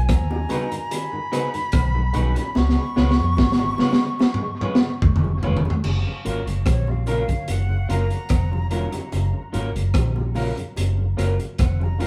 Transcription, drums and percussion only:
0.09 kick, cross-stick, closed hi-hat
0.31 high bongo
0.49 closed hi-hat, low bongo
0.72 closed hi-hat
0.91 closed hi-hat, high bongo
1.33 cross-stick, closed hi-hat
1.54 closed hi-hat
1.72 kick, cross-stick, closed hi-hat
2.14 closed hi-hat, low bongo
2.36 closed hi-hat, high bongo
2.55 snare, high bongo
2.69 snare
2.97 snare
3.11 snare
3.37 kick, snare, high bongo
3.52 snare
3.59 high bongo
3.78 snare, high bongo, low bongo
3.93 snare
4.19 snare, high bongo
4.34 mid tom
4.61 mid tom
4.75 snare
5.02 kick, floor tom
5.16 floor tom
5.24 high bongo
5.43 floor tom, low bongo
5.57 floor tom
5.65 high bongo
5.70 floor tom
5.84 crash, high bongo
6.25 closed hi-hat
6.47 closed hi-hat
6.66 kick, cross-stick, closed hi-hat, high bongo
6.87 high bongo
7.06 closed hi-hat, high bongo
7.29 kick, closed hi-hat
7.48 closed hi-hat, high bongo
7.90 closed hi-hat
8.10 closed hi-hat
8.29 kick, cross-stick, closed hi-hat
8.53 high bongo
8.71 closed hi-hat, low bongo
8.92 closed hi-hat, high bongo
9.12 closed hi-hat, high bongo
9.54 closed hi-hat
9.76 closed hi-hat
9.94 kick, cross-stick, closed hi-hat, high bongo
10.16 high bongo
10.35 open hi-hat, high bongo
10.57 closed hi-hat
10.76 closed hi-hat, high bongo
11.18 cross-stick, closed hi-hat
11.40 closed hi-hat
11.58 kick, cross-stick, closed hi-hat
11.81 high bongo
12.00 closed hi-hat, low bongo

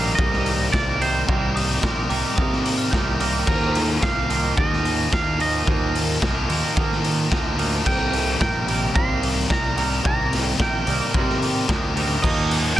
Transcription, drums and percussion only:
0.19 kick
0.33 snare
0.46 open hi-hat
0.73 kick, snare
1.02 open hi-hat
1.29 kick
1.57 open hi-hat
1.83 kick, snare
2.10 open hi-hat
2.38 kick
2.53 snare
2.66 open hi-hat
2.93 kick, snare
3.20 open hi-hat
3.47 kick, crash
3.75 snare, open hi-hat
4.03 kick, snare
4.30 open hi-hat
4.58 kick
4.73 snare
4.85 open hi-hat
5.13 kick, snare
5.40 open hi-hat
5.67 kick
5.95 open hi-hat
6.22 kick, snare
6.50 open hi-hat
6.77 kick
6.92 snare
7.04 open hi-hat
7.32 kick, snare
7.59 open hi-hat
7.86 kick, crash
8.13 open hi-hat
8.41 kick, snare
8.68 open hi-hat
8.96 kick
9.23 open hi-hat
9.50 kick, snare
9.78 open hi-hat
10.05 kick
10.33 snare, open hi-hat
10.60 kick, snare
10.87 open hi-hat
11.14 kick
11.30 snare
11.42 open hi-hat
11.69 kick, snare
11.97 open hi-hat
12.24 kick, crash
12.51 open hi-hat

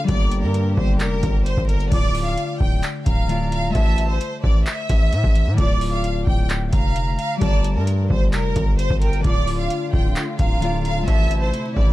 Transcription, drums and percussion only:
0.08 kick, closed hi-hat
0.32 closed hi-hat
0.54 closed hi-hat
0.77 kick
1.00 clap, closed hi-hat
1.23 kick, closed hi-hat
1.46 closed hi-hat
1.57 kick
1.69 closed hi-hat
1.80 closed hi-hat
1.92 kick, closed hi-hat, crash
2.15 open hi-hat
2.38 closed hi-hat
2.60 kick
2.83 clap, closed hi-hat
3.06 kick, closed hi-hat
3.29 closed hi-hat
3.52 closed hi-hat
3.75 kick, closed hi-hat
3.98 closed hi-hat
4.21 closed hi-hat
4.44 kick
4.66 clap, closed hi-hat
4.89 kick, closed hi-hat
5.13 closed hi-hat
5.24 kick
5.35 closed hi-hat
5.58 kick, closed hi-hat
5.81 open hi-hat
6.04 closed hi-hat
6.27 kick
6.50 clap, closed hi-hat
6.73 kick, closed hi-hat
6.96 closed hi-hat
7.19 closed hi-hat
7.41 kick, closed hi-hat
7.64 closed hi-hat
7.87 closed hi-hat
8.10 kick
8.33 clap, closed hi-hat
8.56 kick, closed hi-hat
8.79 closed hi-hat
8.90 kick
9.02 closed hi-hat
9.13 closed hi-hat
9.24 kick, closed hi-hat
9.48 open hi-hat
9.70 closed hi-hat
9.93 kick
10.16 clap, closed hi-hat
10.39 kick, closed hi-hat
10.62 closed hi-hat
10.85 closed hi-hat
11.08 kick, closed hi-hat
11.31 closed hi-hat
11.54 closed hi-hat
11.77 kick

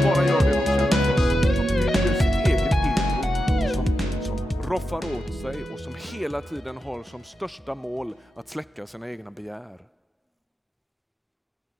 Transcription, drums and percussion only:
0.02 closed hi-hat
0.15 closed hi-hat
0.28 closed hi-hat
0.40 kick, closed hi-hat
0.53 closed hi-hat
0.66 closed hi-hat
0.79 closed hi-hat
0.92 snare, closed hi-hat
1.04 closed hi-hat
1.17 kick, open hi-hat
1.30 closed hi-hat
1.43 kick, closed hi-hat
1.56 closed hi-hat
1.69 closed hi-hat
1.82 closed hi-hat
1.94 snare, closed hi-hat
2.07 closed hi-hat
2.20 kick, closed hi-hat
2.33 closed hi-hat
2.45 kick, closed hi-hat
2.58 closed hi-hat
2.71 kick, closed hi-hat
2.84 closed hi-hat
2.97 snare, closed hi-hat
3.10 closed hi-hat
3.23 closed hi-hat
3.35 closed hi-hat
3.48 kick, closed hi-hat
3.61 closed hi-hat
3.74 closed hi-hat
3.86 kick, closed hi-hat
3.99 snare, closed hi-hat
4.12 closed hi-hat
4.25 closed hi-hat
4.38 closed hi-hat
4.50 kick, closed hi-hat
4.63 closed hi-hat
4.77 closed hi-hat
4.89 closed hi-hat
5.02 snare, closed hi-hat
5.15 closed hi-hat
5.28 kick, closed hi-hat
5.40 closed hi-hat
5.53 closed hi-hat
5.66 closed hi-hat
5.79 closed hi-hat
5.92 closed hi-hat
6.04 snare, closed hi-hat
6.17 closed hi-hat
6.30 kick, closed hi-hat
6.43 closed hi-hat
6.56 kick, closed hi-hat
6.68 closed hi-hat
6.81 kick, closed hi-hat
6.94 closed hi-hat
7.07 snare, closed hi-hat
7.20 closed hi-hat
7.33 closed hi-hat
7.45 closed hi-hat
7.58 kick, closed hi-hat
7.71 closed hi-hat
7.84 closed hi-hat
7.97 kick, closed hi-hat
8.10 snare, closed hi-hat
8.23 closed hi-hat
8.36 closed hi-hat
8.48 closed hi-hat
8.61 kick, closed hi-hat
8.74 closed hi-hat
8.87 closed hi-hat
9.00 closed hi-hat
9.12 snare, closed hi-hat
9.25 closed hi-hat
9.38 kick, open hi-hat
9.51 closed hi-hat

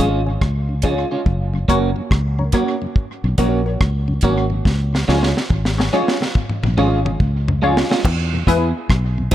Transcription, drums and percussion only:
0.41 kick, cross-stick
0.82 kick, closed hi-hat
1.26 kick
1.68 kick, closed hi-hat
2.11 kick, cross-stick
2.52 kick, cross-stick, closed hi-hat
2.96 kick
3.38 kick, closed hi-hat
3.81 kick, cross-stick
4.21 kick, closed hi-hat
4.65 kick, snare
4.95 snare
5.09 snare
5.23 snare
5.37 snare
5.50 kick
5.65 snare
5.80 snare
6.08 snare
6.22 snare
6.35 kick, mid tom
6.50 mid tom
6.64 mid tom
6.78 mid tom
7.06 mid tom
7.20 kick
7.48 floor tom
7.77 snare
7.91 snare
8.05 kick, crash, high bongo
8.47 kick, closed hi-hat
8.90 kick, cross-stick

